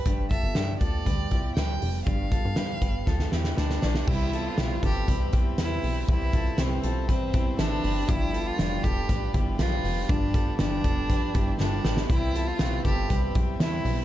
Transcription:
<<
  \new Staff \with { instrumentName = "Clean electric guitar" } { \time 4/4 \key c \major \tempo 4 = 120 <d' g'>8 <f' a'>8 <d' g'>8 <f' a'>8 <g' b'>8 <e' g'>8 <g' b'>4 | <d' g'>8 <f' a'>8 <g' b'>8 <g' b'>8 <f' a'>8 <e' g'>8 <g' b'>8 <b' d''>8 | <e' g'>8 <f' a'>8 <e' g'>8 <f' a'>8 <g' b'>8 <e' g'>8 <g' b'>4 | <e' g'>8 <f' a'>8 <e' g'>8 <f' a'>8 <g' b'>8 <e' g'>8 <e' a'>8 <g' b'>8 |
<d' g'>8 <f' a'>8 <d' g'>8 <f' a'>8 <g' b'>8 <e' g'>8 <g' b'>4 | <d' g'>8 <f' a'>8 <d' g'>8 <f' a'>8 <g' b'>8 <e' g'>8 <f' a'>8 <g' b'>8 | <e' g'>8 <f' a'>8 <e' g'>8 <f' a'>8 <g' b'>8 <e' g'>8 <g' b'>4 | }
  \new Staff \with { instrumentName = "Transistor combo organ" } { \time 4/4 \key c \major r1 | r1 | <c' g' b' e''>1~ | <c' g' b' e''>1 |
<f d' g' b'>1~ | <f d' g' b'>1 | <c' g' b' e''>1 | }
  \new Staff \with { instrumentName = "Violin" } { \time 4/4 \key c \major b'8 e''4 d''4. g''4 | f''2. d'4 | e'8. f'8. g'4 r8 e'4 | e'4 c'4 c'4 d'4 |
e'8. f'8. g'4 r8 f'4 | d'4 d'2 d'4 | e'8. f'8. g'4 r8 e'4 | }
  \new Staff \with { instrumentName = "Steel-string acoustic guitar" } { \clef bass \time 4/4 \key c \major <g, d f g b g'>8 <f g b g'>8 <f g b g'>8 <f g b g'>8 <g, d f g b g'>8 <f g b g'>8 <f g b g'>8 <f g b g'>8 | <g, d f g b g'>8 <f g b g'>8 <f g b g'>8 <f g b g'>8 <g, d f g b g'>8 <f g b g'>8 <f g b g'>8 <f g b g'>8 | <c e g b e'>8 <g b e'>8 <c e g b e'>8 <g b e'>8 <e g b e'>8 <g b e'>8 <c e g b e'>8 <g b e'>8 | <c e g b e'>8 <g b e'>8 <c e g b e'>8 <g b e'>8 <e g b e'>8 <g b e'>8 <c e g b e'>8 <g b e'>8 |
<g, d f g b g'>8 <f g b g'>8 <g, d f g b g'>8 <f g b g'>8 <f g b>8 <f g b g'>8 <g, d f g b g'>8 <f g b g'>8 | <g, d f g b g'>8 <f g b g'>8 <g, d f g b g'>8 <f g b g'>8 <f g b g'>8 <f g b g'>8 <g, d f g b g'>8 <f g b g'>8 | <c e g b e'>8 <g b e'>8 <c e g b e'>8 <g b e'>8 <e g b e'>8 <g b e'>8 <c e g b e'>8 <g b e'>8 | }
  \new Staff \with { instrumentName = "Analog synth bass" } { \clef bass \time 4/4 \key c \major g,,8. g,,16 g,8 d,8 d,8 c,8 d,8 f,,8 | g,,8. g,16 g,8 g,,8 d,8 e,8 d,8 b,,8 | c,4 b,,8 g,,8 c,8 b,,8 e,8 b,,8 | c,4 c,8 b,,4. a,,8 g,,8 |
g,,4 f,,8 e,,8 a,,8 g,,8 b,,8 f,,8 | g,,4 g,,8 f,,8. r16 g,,8 g,,8 a,,8 | c,4 b,,8 g,,8 c,8 b,,8 e,8 b,,8 | }
  \new DrumStaff \with { instrumentName = "Drums" } \drummode { \time 4/4 <hh bd>8 <hh bd>8 <hh sn>8 <hh bd>8 <hh bd>8 <hh bd>8 <hh sn>8 hho8 | <hh bd>8 <hh bd>8 <hh sn>8 <hh bd>8 <bd sn>16 sn16 sn16 sn16 sn16 sn16 sn16 sn16 | <cymc bd>8 hh8 <hh sn>8 <hh bd>8 <hh bd>8 <hh bd>8 <hh sn>8 hho8 | <hh bd>8 <hh bd>8 <hh sn>8 hh8 <hh bd>8 <hh bd>8 <hh sn>8 hho8 |
<hh bd>8 hh8 <hh sn>8 <hh bd>8 <hh bd>8 <hh bd>8 <hh sn>8 hho8 | <hh bd>8 <hh bd>8 <hh sn>8 <hh bd>8 <hh bd>8 <hh bd>8 sn8 sn16 sn16 | <hh bd>8 hh8 <hh sn>8 <hh bd>8 <hh bd>8 <hh bd>8 <hh sn>8 hho8 | }
>>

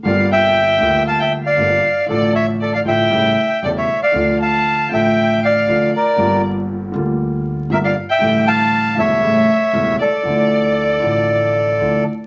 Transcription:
<<
  \new Staff \with { instrumentName = "Violin" } { \time 4/4 \key d \minor \tempo 4 = 117 f''8 g''4. a''16 g''8 f''4~ f''16 | d''8 e''8 d''16 f''16 g''4. d''16 e''8 f''16~ | f''8 a''4 g''4 f''4 d''8~ | d''8 r2 r8 e''16 f''8 g''16~ |
g''8 a''4 e''2 d''8~ | d''2.~ d''8 r8 | }
  \new Staff \with { instrumentName = "Bandoneon" } { \time 4/4 \key d \minor <d'' f''>8 <e'' g''>4. <f'' a''>16 <e'' g''>8 <d'' f''>4~ <d'' f''>16 | <a' d''>8 <cis'' e''>8 <a' d''>16 <d'' f''>16 <e'' g''>4. <a' d''>16 <cis'' e''>8 <d'' f''>16~ | <d'' f''>8 <f'' a''>4 <e'' g''>4 <d'' f''>4 <bes' d''>8~ | <bes' d''>8 r2 r8 <bes' e''>16 <d'' f''>8 <e'' g''>16~ |
<e'' g''>8 <f'' a''>4 <cis'' e''>2 <a' d''>8~ | <a' d''>2.~ <a' d''>8 r8 | }
  \new Staff \with { instrumentName = "Grand piano" } { \clef bass \time 4/4 \key d \minor <g,, g, d g bes f'>4. <d, d g bes f'>4. <g,, g, d g bes f'>8 r8 | <a,, a, d f a f'>4. <a,, a, d f a f'>8 <a,, a, cis g a e'>8 r8 <e,, e, cis g a e'>8 r8 | <d, d f a f'>4. <a,, a, d f a f'>4. <d, d f a f'>8 r8 | <g,, g, d g bes f'>4. <d, d g bes f'>4. <g,, g, d g bes f'>8 r8 |
<a,, a, d e g a>4. <e,, e, d g a e'>8 <a,, a, cis g a e'>8 r8 <e,, e, cis g a e'>8 r8 | <d, d f a e'>4. <a,, a, d f a e'>4. <d, d f a e'>8 r8 | }
  \new Staff \with { instrumentName = "Upright bass" } { \clef bass \time 4/4 \key d \minor g,,4. d,4. g,,8 r8 | a,,4. a,,8 a,,8 r8 e,,8 r8 | d,4. a,,4. d,8 r8 | g,,4. d,4. g,,8 r8 |
a,,4. e,,8 a,,8 r8 e,,8 r8 | d,4. a,,4. d,8 r8 | }
>>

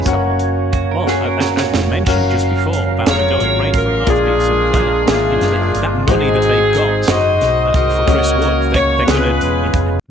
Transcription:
<<
  \new Staff \with { instrumentName = "Clean electric guitar" } { \time 6/8 \key fis \major \tempo 4. = 60 r4 fis'16 ais'16 gis'16 ais'8 fis'8. | r2. | r2. | r2. |
r2. | }
  \new Staff \with { instrumentName = "Saxophone section" } { \time 6/8 \key fis \major << { r2. | r4. cis''4 ais'8 | gis'4. gis'4 r8 | gis'4. dis''4 dis''8~ |
dis''4 cis''8 b'4 r8 | } \\ { r2. | r4. <eis' ais'>4. | <d' eis'>4. <d' eis'>4. | <bis dis'>4. <fis' bis'>4 <fis' ais'>8~ |
<fis' ais'>4 r8 <eis' gis'>4. | } >> }
  \new Staff \with { instrumentName = "Grand piano" } { \time 6/8 \key fis \major <cis' fis' ais' fis''>4 r8 <cis' fis' ais' fis''>4 r8 | <cis' fis' ais' eis''>4 r8 <fis cis' gis' ais' eis''>4 r8 | <ais eis' gis' d''>4 r8 <ais eis' gis' e'' eis''>4 r8 | <gis dis' fis' bis'>4 r8 <gis dis' fis' bis'>4 r8 |
<a ais cis' fis' cis''>4 r8 <b eis' gis' cis''>4 r8 | }
  \new Staff \with { instrumentName = "Grand piano" } { \clef bass \time 6/8 \key fis \major r2. | r2. | ais,4. r4. | gis,4. r4. |
cis4. cis4. | }
  \new Staff \with { instrumentName = "Tonewheel organ" } { \time 6/8 \key fis \major <ais cis' fis' cis''>2. | <fis cis' ais' eis''>2. | <gis b d' eis' ais'>2. | <gis dis' fis' b' bis'>2. |
<ais cis' fis' bis' cis''>4. <gis cis' eis' b'>4. | }
  \new Staff \with { instrumentName = "Fingered electric bass" } { \clef bass \time 6/8 \key fis \major fis,,2~ fis,,8 eis,,8 | fis,,4. eis,,8 gis,,8 a,,8 | ais,,4. gis,,8 fis,,8 g,,8 | gis,,4. fis,,8 b,,8 bis,,8 |
cis,4. cis,8 e,,8 eis,,8 | }
  \new DrumStaff \with { instrumentName = "Drums" } \drummode { \time 6/8 <hh bd>8 hh8 <hh bd>8 sn8 sn16 sn16 sn8 | <cymc bd>8 hh8 hh8 <hh sn>8 hh8 <hh bd>8 | <hh bd>8 hh8 <hh bd>8 <hh sn>8 <hh sn>8 hh8 | <hh bd>8 hh8 hh8 <hh sn>8 <hh sn>8 <hh bd>8 |
<hh bd>8 hh8 <hh bd>8 <hh sn>8 hh8 <hh bd>8 | }
>>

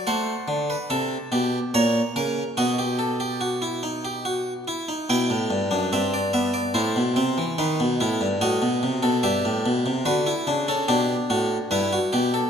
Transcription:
<<
  \new Staff \with { instrumentName = "Harpsichord" } { \time 3/4 \key e \minor \tempo 4 = 72 << { fis''4 a''4 ais''4 | dis''2~ dis''8 r8 | g''4 e''16 d''16 e''16 d''16 c''4 | b'4 dis''4 e''4 |
b'8. a'16 g'8 fis'8 b'8 g'8 | } \\ { c''8. b'16 a'8 g'8 cis''8 ais'8 | fis'16 g'16 a'16 g'16 fis'16 e'16 dis'16 g'16 fis'8 e'16 dis'16 | e'8. d'16 c'8 b8 e'8 c'8 | dis'8 e'8 fis'8. a'16 g'4 |
fis'16 e'16 d'16 cis'16 d'4 e'16 fis'16 r16 a'16 | } >> }
  \new Staff \with { instrumentName = "Harpsichord" } { \clef bass \time 3/4 \key e \minor a8 d8 c8 b,8 ais,8 cis8 | b,2~ b,8 r8 | b,16 a,16 g,16 fis,16 g,4 a,16 b,16 c16 e16 | dis16 b,16 a,16 g,16 a,16 b,16 c16 b,16 g,16 a,16 b,16 c16 |
d8 cis8 b,8 a,8 g,8 b,8 | }
>>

